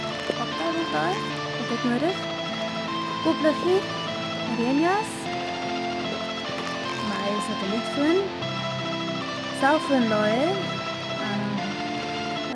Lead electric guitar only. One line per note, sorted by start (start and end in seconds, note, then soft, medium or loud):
0.04 0.11 E5 medium
0.12 0.19 D5 loud
0.19 0.27 D5 medium
0.27 0.36 D5 medium
0.37 0.43 D5 medium
0.44 0.52 D5 medium
0.52 0.59 C5 loud
0.60 0.66 C5 medium
0.66 0.73 C5 medium
0.73 0.80 C5 medium
0.81 0.87 C5 medium
0.88 0.95 C5 medium
0.96 1.03 C5 medium
1.03 1.10 C5 medium
1.10 1.17 C5 medium
1.17 1.24 C5 medium
1.25 1.32 C5 medium
1.30 1.38 D5 loud
1.38 1.46 D5 medium
1.46 1.54 D5 medium
1.54 1.62 D5 medium
1.63 1.69 D5 medium
1.70 1.78 D5 medium
1.78 1.86 D5 medium
2.09 2.16 E5 loud
2.16 2.23 E5 medium
2.24 2.30 E5 loud
2.30 2.38 E5 medium
2.38 2.46 E5 medium
2.47 2.54 E5 medium
2.54 2.61 E5 loud
2.61 2.68 E5 medium
2.68 2.76 E5 medium
2.77 2.84 E5 medium
2.88 2.95 C5 medium
2.96 3.02 C5 medium
3.03 3.10 C5 medium
3.10 3.18 C5 medium
3.18 3.24 C5 medium
3.25 3.32 C5 medium
3.32 3.40 C5 medium
3.41 3.48 C5 medium
3.49 3.56 C5 medium
3.56 3.64 C5 medium
3.68 3.74 D5 loud
3.75 3.82 D5 medium
3.83 3.90 D5 loud
3.90 3.97 D5 medium
3.97 4.04 D5 medium
4.08 4.16 E5 medium
4.16 4.24 E5 medium
4.24 4.32 E5 medium
4.33 4.39 E5 medium
4.40 4.48 E5 medium
4.47 4.54 A5 loud
4.55 4.61 A5 medium
4.61 4.69 A5 loud
4.71 4.78 A5 medium
4.78 4.86 A5 medium
4.86 4.94 A5 medium
4.95 5.02 A5 medium
5.26 5.33 F5 loud
5.33 5.41 F5 medium
5.41 5.48 F5 medium
5.48 5.56 F5 medium
5.56 5.63 F5 loud
5.63 5.69 F5 medium
5.70 5.77 F5 medium
5.77 5.84 F5 medium
5.85 5.92 F5 medium
5.93 6.00 F5 medium
6.01 6.05 F5 medium
6.05 6.13 E5 medium
6.15 6.20 E5 medium
6.21 6.29 E5 medium
6.30 6.38 E5 medium
6.38 6.45 E5 medium
6.45 6.52 D5 loud
6.52 6.60 D5 medium
6.60 6.67 D5 medium
6.67 6.74 D5 medium
6.75 6.82 D5 medium
6.85 6.92 C5 medium
6.92 6.99 C5 medium
6.99 7.07 C5 medium
7.07 7.14 C5 medium
7.15 7.21 C5 medium
7.21 7.28 C5 medium
7.29 7.36 C5 medium
7.37 7.42 C5 medium
7.43 7.50 C5 medium
7.51 7.58 C5 medium
7.60 7.67 C5 medium
7.60 7.71 E5 loud
7.71 7.79 E5 medium
7.79 7.86 E5 medium
7.86 7.93 E5 medium
7.94 8.02 E5 medium
8.02 8.10 E5 medium
8.10 8.18 E5 medium
8.42 8.49 E5 loud
8.50 8.57 E5 medium
8.58 8.64 E5 loud
8.64 8.72 E5 medium
8.72 8.79 E5 loud
8.79 8.86 E5 medium
8.86 8.93 E5 loud
8.93 9.00 E5 medium
9.01 9.08 E5 loud
9.09 9.15 E5 medium
9.16 9.21 E5 loud
9.22 9.28 D5 medium
9.28 9.36 D5 medium
9.37 9.44 D5 medium
9.44 9.50 D5 medium
9.51 9.58 D5 medium
9.61 9.67 C5 medium
9.67 9.74 C5 medium
9.76 9.83 C5 medium
9.84 9.89 C5 medium
9.89 9.97 C5 medium
10.01 10.08 E5 loud
10.08 10.15 E5 medium
10.15 10.23 E5 medium
10.24 10.31 E5 medium
10.32 10.39 E5 loud
10.40 10.47 E5 medium
10.47 10.55 E5 loud
10.55 10.62 E5 medium
10.63 10.69 E5 medium
10.70 10.78 E5 medium
10.79 10.87 E5 loud
10.87 10.94 E5 medium
10.94 11.02 E5 medium
11.04 11.10 E5 medium
11.10 11.18 E5 medium
11.20 11.26 E5 medium
11.26 11.34 E5 medium
11.58 11.65 F5 loud
11.65 11.71 F5 medium
11.72 11.79 F5 medium
11.80 11.88 F5 medium
11.89 11.94 F5 loud
11.95 12.02 F5 medium
12.03 12.09 F5 medium
12.09 12.16 F5 medium
12.17 12.24 F5 loud
12.26 12.31 F5 medium
12.31 12.36 F5 medium
12.37 12.44 E5 loud
12.45 12.53 E5 medium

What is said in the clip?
pak kabeltaai, altyd nodig. Kopliggie, reënjas, my satellietfoon, selfoonlaaier, ehm um, 'n